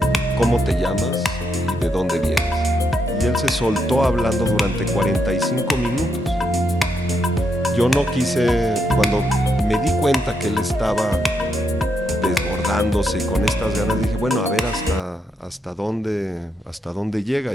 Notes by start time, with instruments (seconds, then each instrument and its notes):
Already playing: ambient pad C3 F3 D#4 A4, ney D#5
0.02 upright bass C2, cabasa, low woodblock
0.15 kalimba D#5, finger snap, kick, cabasa
0.30 cabasa
0.42 kalimba A4, ney F5, open hi-hat, low woodblock
0.57 kalimba F4, cabasa
0.70 kalimba F4, ney D#5, kick, cabasa
0.85 cabasa, low woodblock
0.98 upright bass F2, open hi-hat
1.13 kalimba C5, cabasa
1.26 finger snap, kick, cabasa, low woodblock
1.41 kalimba A4, cabasa
1.54 kalimba F4, open hi-hat
1.68 cabasa, low woodblock
1.81 ambient pad D#3 F#3 A#3 F4, ney C#5, kalimba D#5, kick, cabasa
1.97 cabasa
2.09 kalimba A4, open hi-hat, low woodblock
2.23 upright bass D#2, kalimba F4, cabasa
2.37 ney F5, finger snap, kick, cabasa
2.52 cabasa, low woodblock
2.65 open hi-hat
2.80 kalimba C5, cabasa
2.93 ney D#5, kick, cabasa, low woodblock
3.00 ney F5
3.07 kalimba A#4, ney D#5, cabasa
3.20 upright bass D#2, kalimba F4, open hi-hat
3.35 cabasa, low woodblock
3.48 kalimba D#5, finger snap, kick, cabasa
3.64 cabasa
3.70 ney D#5
3.75 kalimba A4, ney D#5, open hi-hat, low woodblock
3.79 ney C#5
3.90 kalimba F4, cabasa
4.03 kalimba F4, ney C5, kick, cabasa
4.18 cabasa, low woodblock
4.32 open hi-hat
4.46 upright bass A#1, kalimba C5, cabasa
4.59 finger snap, kick, cabasa, low woodblock
4.74 kalimba A#4, cabasa
4.87 kalimba F4, ney C#5, open hi-hat
5.02 cabasa, low woodblock
5.15 kalimba D#5, kick, cabasa
5.30 cabasa
5.42 kalimba D#4, open hi-hat, low woodblock
5.57 kalimba C5, cabasa
5.70 kalimba C5, finger snap, kick, cabasa
5.85 cabasa, low woodblock
5.98 upright bass D#2, open hi-hat
6.13 kalimba F4, cabasa
6.25 upright bass F2, ambient pad C3 F3 A4, ney F5, kick, cabasa
6.40 kalimba A4, cabasa, low woodblock
6.54 kalimba F4, open hi-hat
6.69 cabasa
6.81 kalimba D#5, finger snap, kick, cabasa, low woodblock
6.97 cabasa
7.09 kalimba A4, ney D#5, open hi-hat
7.24 kalimba F4, cabasa, low woodblock
7.37 kalimba F4, ney C#5, kick, cabasa
7.52 cabasa
7.65 open hi-hat, low woodblock
7.80 kalimba C5, cabasa
7.92 ney D#5, finger snap, kick, cabasa
8.07 kalimba A4, cabasa, low woodblock
8.19 kalimba F4, ney D#5, open hi-hat
8.36 cabasa
8.46 kalimba D#5, ney F#5, kick, cabasa, low woodblock
8.51 ney F5
8.64 cabasa
8.76 kalimba A4, open hi-hat
8.90 upright bass C2, kalimba F4, cabasa, low woodblock
9.03 kalimba F4, finger snap, kick, cabasa
9.19 cabasa
9.30 ney A5, open hi-hat, low woodblock
9.35 ney F#5
9.46 kalimba C5, cabasa
9.58 ney F5, kick, cabasa
9.73 kalimba A4, cabasa, low woodblock
9.87 upright bass F2, kalimba F4, open hi-hat
10.02 cabasa
10.14 kalimba D#5, finger snap, kick, cabasa, low woodblock
10.30 cabasa
10.42 kalimba A4, open hi-hat
10.57 kalimba F4, cabasa, low woodblock
10.70 ambient pad D#3 F#3 A#3, kalimba F4, ney F5, kick, cabasa
10.75 ney D#5
10.85 cabasa
10.98 open hi-hat, low woodblock
11.12 upright bass D#2, kalimba C5, cabasa
11.25 finger snap, kick, cabasa
11.40 kalimba A#4, cabasa, low woodblock
11.53 kalimba F4, ney C#5, open hi-hat
11.68 cabasa
11.81 ney C5, kalimba D#5, kick, cabasa, low woodblock
11.97 cabasa
12.09 upright bass D#2, kalimba A4, open hi-hat
12.23 kalimba F4, cabasa, low woodblock
12.30 ney C#5
12.37 ney C5, finger snap, kick, cabasa
12.53 cabasa
12.65 open hi-hat, low woodblock
12.79 kalimba C5, cabasa
12.92 ambient pad D#4, ney D#5, kick, cabasa
12.99 ney C#5
13.06 kalimba A#4, cabasa, low woodblock
13.20 kalimba F4, open hi-hat
13.35 upright bass A#1, cabasa
13.48 kalimba D#5, finger snap, kick, cabasa, low woodblock
13.63 cabasa
13.75 kalimba A4, open hi-hat
13.90 kalimba F4, cabasa, low woodblock
14.03 kalimba F4, kick, cabasa
14.18 cabasa
14.31 kalimba A#4, open hi-hat, low woodblock
14.46 kalimba F5, cabasa
14.59 finger snap, kick, cabasa
14.73 kalimba D#4, cabasa, low woodblock
14.86 upright bass D#2, kalimba A#4, open hi-hat